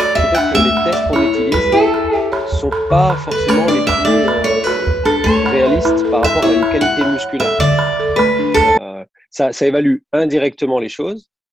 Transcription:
Already playing: A4 D5
0.00 F#4
0.15 E5, calabash thump
0.35 D4 F#5, calabash click
0.55 A3 E5, calabash thump, calabash click
0.76 F#5, calabash click
0.88 calabash click
0.92 D5
0.97 E5
1.06 calabash thump
1.13 E4 C#5, calabash click
1.25 calabash click
1.35 A4
1.52 B4, calabash thump, calabash click
1.72 E4 A4 E5
1.94 calabash click
2.04 calabash thump
2.13 G4 E5
2.32 C#5, calabash click
2.44 calabash click
2.52 calabash thump
2.71 A4, calabash click
2.90 D3, calabash thump
3.10 B4, calabash click
3.29 A4 B4
3.40 calabash thump
3.48 A3 C#5, calabash click
3.67 D4 D5
3.87 E5, calabash thump, calabash click
4.05 A3 A4 D5
4.28 calabash click
4.37 calabash thump
4.44 A4 C#5
4.64 F#4 B4, calabash click
4.87 calabash thump
5.05 D4 A4, calabash click
5.24 A3 C#5, calabash thump
5.45 F#5, calabash click
5.66 B4 E5
5.75 calabash thump
5.85 E4, calabash click
6.05 A4
6.23 E5, calabash thump, calabash click
6.42 E4 C#5 E5
6.63 calabash click
6.72 calabash thump
6.81 E5 F#5
7.01 C#5, calabash click
7.40 A4 E5, calabash click
7.59 D3 D5, calabash thump
7.79 calabash click
7.99 A4
8.09 calabash thump
8.16 A3 B4, calabash click
8.39 D4
8.54 A4, calabash thump, calabash click

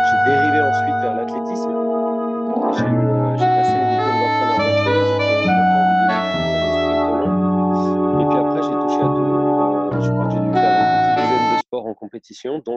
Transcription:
Already playing: A#3 E4 G#4 F#5
0.12 G#1
2.47 A3 B3
2.54 C4 D4
2.59 E4 F4
2.65 G4 A4
2.70 B4 C5
2.75 B2 C#4 D#4 A4 D5
3.41 F#4
3.68 A2
3.99 A4
4.57 G#2 D5
4.88 B4
5.20 D5
5.45 F#2
5.49 F#5
6.09 A4 C#5 E5
6.33 E2 D#4 G4 A4
6.62 D4 F#4 G#4
7.25 F#2
8.13 D2
9.02 C#2
9.91 B1 D4 E4 A#4
10.24 C#4 D#4 A4
10.56 F#4
10.80 A1
11.17 D4 F#4 A4

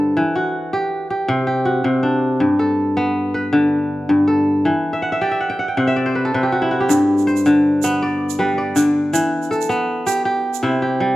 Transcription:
Already playing: G2 D3 A4 C5 D5
0.17 E3
0.36 F#4
0.73 G4
1.10 G4
1.28 C3
1.47 G4
1.65 F#4
1.84 C3
2.03 D4
2.40 G2
2.59 A4
2.97 B3
3.34 B4
3.53 D3
4.09 G2
4.28 A4
4.65 E3
4.93 E5
5.02 F#5
5.12 E5
5.21 G4 D5
5.31 E5
5.41 F#5
5.50 G5
5.59 F#5
5.68 G5
5.77 C3 F#5
5.87 E5
5.96 D5
6.06 C5
6.15 B4
6.25 A4
6.34 C3 B4
6.43 G4
6.52 F#4
6.62 E4
6.71 F#4
6.80 G4
6.89 G2, shaker
7.18 shaker
7.27 C5, shaker
7.36 shaker
7.45 D3, shaker
7.83 B3, shaker
8.02 D5
8.30 shaker
8.39 G3 B4
8.58 D5
8.76 D3, shaker
9.13 E3, shaker
9.43 shaker
9.51 A4, shaker
9.61 shaker
9.69 B3
10.06 G4, shaker
10.25 G4
10.54 shaker
10.63 C3 E4
10.82 G4
11.00 G3

